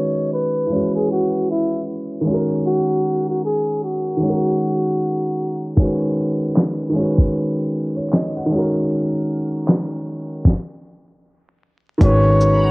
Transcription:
Already playing: felt piano D#3 G#3 C#4 F#4 B4 D#5, flugelhorn C#5
0.33 flugelhorn B4
0.67 felt piano E3 G#3
0.73 felt piano C#4 F#4
0.79 felt piano B4
0.95 flugelhorn G#4
1.11 flugelhorn F#4
1.51 flugelhorn E4
2.21 felt piano D#3 G#3
2.27 felt piano C#4 F#4
2.34 felt piano A#4
2.67 flugelhorn F#4
3.30 flugelhorn F#4
3.45 flugelhorn G#4
3.83 flugelhorn F#4
4.17 felt piano D#3 G#3
4.23 felt piano C#4 F#4
4.29 felt piano A#4
5.76 felt piano D#3 G#3 C#4, kick, closed hi-hat
5.82 felt piano F#4 B4
6.55 snare, clap, closed hi-hat
6.90 felt piano D#3 G#3
6.96 felt piano C#4 F#4
7.02 felt piano B4
7.18 kick
7.34 closed hi-hat
7.96 felt piano C#5
8.09 felt piano D#5, closed hi-hat
8.13 snare, clap
8.37 felt piano F#5
8.46 felt piano D#3 G#3
8.52 felt piano C#4 F#4
8.59 felt piano A#4
8.89 closed hi-hat
9.66 snare, clap, closed hi-hat
10.45 kick, snare
11.98 fingered electric bass G#1, felt piano D#3 G#3 C#4, ambient pad F#5 A#5 B5, kick, closed hi-hat
12.02 felt piano F#4 B4, flugelhorn C#5
12.41 shaker

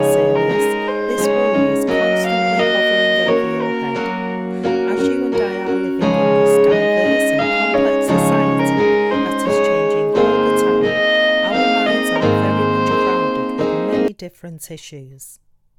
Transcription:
Already playing: steel-string acoustic guitar C#3 F3 G#3 C#4 D#4 G#4, fiddle C#5
0.35 fiddle A#4
0.49 steel-string acoustic guitar G#3 C#4 D#4 G#4
0.88 fiddle C5
1.18 steel-string acoustic guitar G#3 C#4 D#4 G#4
1.24 fiddle C#5
1.53 steel-string acoustic guitar G#3 C#4 D#4 G#4
1.87 steel-string acoustic guitar F#3 A#3 C#4 F#4 A#4
1.91 fiddle D#5
2.26 fiddle F5
2.56 steel-string acoustic guitar A#3 C#4 F#4 A#4, fiddle D#5
3.26 steel-string acoustic guitar A#3 C#4 F#4 A#4, fiddle C#5
3.62 fiddle A#4
3.95 steel-string acoustic guitar F#3 A#3 C#4 F#4 A#4
4.63 steel-string acoustic guitar A#3 C#4 F#4 A#4
4.98 steel-string acoustic guitar C#4 F#4 A#4
5.32 steel-string acoustic guitar A#3 C#4 F#4 A#4
5.66 steel-string acoustic guitar C#4 F#4 A#4
6.01 steel-string acoustic guitar C#3 F3 G#3 C#4 D#4 G#4, fiddle C#5
6.69 steel-string acoustic guitar G#3 C#4 D#4 G#4, fiddle D#5
7.04 steel-string acoustic guitar G#3 C#4 D#4 G#4
7.39 steel-string acoustic guitar G#3 C#4 D#4 G#4, fiddle F5
7.73 steel-string acoustic guitar G#3 C#4 D#4 G#4, fiddle C#5
8.08 steel-string acoustic guitar C#3 F3 G#3 C#4 D#4 G#4, fiddle C#5
8.59 fiddle A#4
8.77 steel-string acoustic guitar G#3 C#4 D#4 G#4
9.11 steel-string acoustic guitar G#3 C#4 D#4 G#4, fiddle C5
9.45 steel-string acoustic guitar G#3 C#4 D#4, fiddle C#5
9.49 steel-string acoustic guitar G#4
10.15 steel-string acoustic guitar G#2 D#3 A#3 C4 D#4 G#4, fiddle C5
10.83 steel-string acoustic guitar A#3 C4 D#4 G#4, fiddle D#5
11.52 steel-string acoustic guitar A#3 C4 D#4 G#4, fiddle F5
11.86 steel-string acoustic guitar A#3 C4 D#4 G#4, fiddle D#5
12.15 fiddle A#4
12.20 steel-string acoustic guitar G#2 D#3 A#3 C4 D#4 G#4, fiddle C5
12.90 steel-string acoustic guitar A#3 C4 D#4 G#4
13.58 steel-string acoustic guitar A#3 C4 D#4 G#4
13.92 steel-string acoustic guitar A#3 C4 D#4 G#4

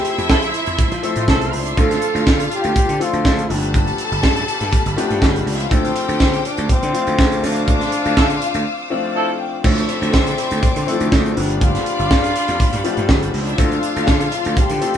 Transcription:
Already playing: grand piano F3 A3 C4 E4 A4, string section F3 E4 E5 A5 C6, trombone G4
0.05 closed hi-hat
0.18 slap bass F2, closed hi-hat
0.29 horn section F3 E4 A4, slap bass F3, kick, snare
0.42 closed hi-hat
0.54 closed hi-hat
0.66 slap bass F2, closed hi-hat
0.79 muted slap bass stroke, kick, closed hi-hat
0.92 slap bass F3, closed hi-hat
1.03 grand piano F3 A3 C4 E4 A4, closed hi-hat
1.16 slap bass A2, closed hi-hat
1.20 string section F3 F4
1.28 slap bass C2, horn section F3 E4 A4, string section G3 G4, kick, snare
1.37 string section A3 A4
1.41 string section B3 B4, closed hi-hat
1.53 slap bass C#2, string section C4 C5, open hi-hat
1.62 string section D4 D5
1.66 closed hi-hat
1.70 string section E4 E5
1.77 slap bass D2, grand piano E3 A3 C4 D4 A4, string section F4 D5 F5 A5, trombone A4, kick, closed hi-hat
1.83 grand piano F3
1.91 snare, closed hi-hat
2.02 closed hi-hat
2.15 slap bass D2, closed hi-hat
2.27 slap bass D3, kick, snare
2.40 closed hi-hat
2.46 trombone A4
2.52 trombone G4, closed hi-hat
2.64 slap bass D2, closed hi-hat
2.76 muted slap bass stroke, kick, closed hi-hat
2.89 slap bass D3, closed hi-hat
2.99 grand piano F3 A3 C4 D4 A4, trombone F4, closed hi-hat
3.13 slap bass D2, closed hi-hat
3.25 slap bass D2, kick, snare
3.39 closed hi-hat
3.49 slap bass G1, grand piano F3 A3 A#3 D4 G4, trombone D4, string section G4 A4 F5 A5 B5, open hi-hat
3.56 grand piano B3
3.63 closed hi-hat
3.74 kick, closed hi-hat
3.87 closed hi-hat
3.98 closed hi-hat
4.12 slap bass G1, closed hi-hat
4.23 slap bass G2, kick, snare
4.36 closed hi-hat
4.48 closed hi-hat
4.61 slap bass G2, closed hi-hat
4.73 kick, closed hi-hat
4.86 slap bass G1, closed hi-hat
4.96 grand piano F3 A3 B3 D4 G4, closed hi-hat
5.10 slap bass G2, closed hi-hat
5.22 slap bass G1, string section A3 A4, kick, snare
5.29 string section B3 B4
5.36 string section C4 C5, closed hi-hat
5.45 slap bass C#2, string section D4 D5, open hi-hat
5.53 string section E4 E5
5.60 string section F4 F5, closed hi-hat
5.69 slap bass D2, grand piano F3 A3 C4 D4 A4, trombone C4, string section G4 C5 G5 D6, kick, closed hi-hat
5.85 closed hi-hat
5.96 closed hi-hat
6.09 slap bass D2, closed hi-hat
6.20 slap bass D3, kick, snare
6.33 closed hi-hat
6.45 trombone D4, closed hi-hat
6.57 slap bass D2, closed hi-hat
6.69 trombone C4, muted slap bass stroke, kick, closed hi-hat
6.83 slap bass D3, closed hi-hat
6.93 grand piano F3 A3 C4 D4 F4, closed hi-hat
7.07 slap bass D2, closed hi-hat
7.19 slap bass D2, kick, snare
7.32 closed hi-hat
7.42 slap bass D2, grand piano F3 A3 C4 D4 F4, string section F4 F5 E6, open hi-hat
7.47 trombone D4
7.56 closed hi-hat
7.68 kick, closed hi-hat
7.81 snare, closed hi-hat
7.92 closed hi-hat
8.06 slap bass D2, closed hi-hat
8.17 slap bass D3, horn section F3 E4 A4, kick, snare
8.30 closed hi-hat
8.42 closed hi-hat
8.54 slap bass D2, closed hi-hat
8.90 grand piano F3 A3 C4 D4 F4 D5
9.15 horn section F3 E4 A4, grand piano F5
9.39 grand piano G5
9.64 slap bass D2, grand piano F3 A3 C4 D4 A4, trombone C4, string section E4 A4 D5 E5 C6 D6, kick, crash
9.78 closed hi-hat
9.89 closed hi-hat
10.02 slap bass D2, closed hi-hat
10.13 slap bass D3, kick, snare
10.27 closed hi-hat
10.38 closed hi-hat
10.51 slap bass D2, closed hi-hat
10.63 kick, closed hi-hat
10.76 slap bass D3, closed hi-hat
10.86 grand piano E3 A3 C4 D4 A4, closed hi-hat
10.92 grand piano F3
11.00 slap bass D2, closed hi-hat
11.12 slap bass D2, trombone D4, kick, snare
11.26 closed hi-hat
11.36 slap bass G1, grand piano F3 A3 B3 D4 G4, string section D4 G4 D5 F5 A5 B5, open hi-hat
11.50 closed hi-hat
11.61 trombone F4, kick, closed hi-hat
11.75 snare, closed hi-hat
11.86 closed hi-hat
11.99 slap bass G1, closed hi-hat
12.11 slap bass G2, kick, snare
12.24 closed hi-hat
12.36 closed hi-hat
12.48 slap bass F2, closed hi-hat
12.60 muted slap bass stroke, kick, closed hi-hat
12.73 slap bass G2, closed hi-hat
12.84 grand piano F3 A3 B3 D4 G4, closed hi-hat
12.97 slap bass G2, closed hi-hat
13.09 slap bass G1, string section G3 G4, kick, snare
13.17 string section A3 A4
13.23 string section B3 B4, closed hi-hat
13.34 slap bass C#2, string section C4 C5, open hi-hat
13.42 string section D4 D5
13.47 closed hi-hat
13.51 string section E4 E5
13.57 slap bass D2, grand piano F3 A3 C4 D4 A4, string section F3 F4 D5 F5 C6, kick, closed hi-hat
13.62 trombone D4
13.72 closed hi-hat
13.83 closed hi-hat
13.96 slap bass D2, closed hi-hat
14.07 slap bass D3, kick, snare
14.20 closed hi-hat
14.32 trombone F4, closed hi-hat
14.45 slap bass D2, closed hi-hat
14.57 trombone G4, kick, closed hi-hat
14.70 slap bass D3, closed hi-hat
14.81 grand piano F3 A3 C4 D4 A4, closed hi-hat
14.94 closed hi-hat

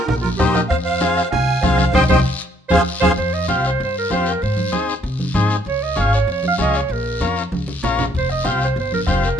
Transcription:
0.06 upright bass A#1, clarinet D#4, accordion A#4, bombo rim, high conga, low conga, long guiro
0.21 clarinet F4, accordion A#4, high conga
0.37 upright bass A#1, transistor combo organ A#3 D#4 G4, clarinet G4, accordion C5, bombo low, bombo rim, high conga, low conga, short guiro
0.54 clarinet A#4, accordion D#5, bombo rim, high conga, short guiro
0.69 upright bass F2, clarinet C5, accordion F5, bombo low, bombo rim, high conga, long guiro
0.85 clarinet C5, accordion F5
1.01 transistor combo organ C4 F4 G#4, bombo rim, high conga, short guiro
1.17 bombo rim, short guiro
1.30 upright bass C2, clarinet F5, accordion G#5, bombo rim, high conga, low conga, long guiro
1.61 upright bass C2, transistor combo organ C4 F4 G#4, clarinet C5, accordion F5, bombo low, bombo rim, high conga, short guiro
1.78 bombo rim, high conga, short guiro
1.93 upright bass C2, transistor combo organ C4 D#4 G4, accordion C5 D#5 G5, clarinet C5, bombo low, high conga, long guiro
2.09 upright bass C2, transistor combo organ C4 D#4 G4, clarinet C5, accordion C5 D#5 G5, bombo low, high conga, long guiro
2.69 upright bass F2, transistor combo organ C4 F4 G#4, clarinet C5, accordion C5, bombo low, high conga, long guiro
2.73 accordion G#4 F5
3.00 upright bass F2, transistor combo organ C4 F4 G#4, accordion G#4 C5 F5, clarinet C5, bombo low, high conga, long guiro
3.17 upright bass F2, clarinet C5, high conga, long guiro
3.34 clarinet D#5
3.48 upright bass C2, transistor combo organ C4 F4 G4, clarinet F5, high conga, short guiro
3.64 clarinet C5, short guiro
3.79 upright bass G2, high conga, long guiro
3.84 clarinet C5
3.98 clarinet A#4
4.10 upright bass F2, transistor combo organ C4 F4 G4, clarinet C5, high conga, short guiro
4.26 clarinet A#4, short guiro
4.42 upright bass G#2, clarinet C5, high conga, long guiro
4.57 high conga
4.72 upright bass D#2, transistor combo organ C4 D#4 G#4, high conga, short guiro
4.89 short guiro
5.03 upright bass C3, high conga, long guiro
5.19 high conga
5.34 upright bass G#2, transistor combo organ C4 D#4 G#4, high conga, short guiro
5.50 short guiro
5.65 upright bass C#2, clarinet C#5, high conga, long guiro
5.83 clarinet D#5
5.96 upright bass G#1, transistor combo organ C#4 F4 G#4, high conga, short guiro
6.00 clarinet F5
6.13 clarinet C#5, short guiro
6.27 upright bass F2, high conga, long guiro
6.32 clarinet C#5
6.43 high conga
6.48 clarinet F5
6.58 upright bass C#2, transistor combo organ C#4 F4 G#4, clarinet D#5, high conga, short guiro
6.74 clarinet C#5, short guiro
6.89 upright bass A#1, clarinet A#4, high conga, long guiro
7.20 upright bass F2, transistor combo organ C#4 F4 A#4, high conga, short guiro
7.36 short guiro
7.52 upright bass C#2, high conga, long guiro
7.68 high conga
7.83 upright bass A#1, transistor combo organ C#4 F4 A#4, low conga, short guiro
7.99 low conga, short guiro
8.14 upright bass F1, clarinet C5, bombo low, high conga, long guiro
8.29 clarinet D#5, bombo rim
8.44 upright bass C2, transistor combo organ C4 F4 G4, clarinet F5, bombo rim, high conga, short guiro
8.61 clarinet C5, short guiro
8.76 upright bass G1, high conga, long guiro
8.80 clarinet C5
8.92 clarinet A#4, high conga
9.07 upright bass F1, transistor combo organ C4 F4 G4, clarinet C5, bombo low, bombo rim, high conga, short guiro
9.24 clarinet A#4, short guiro

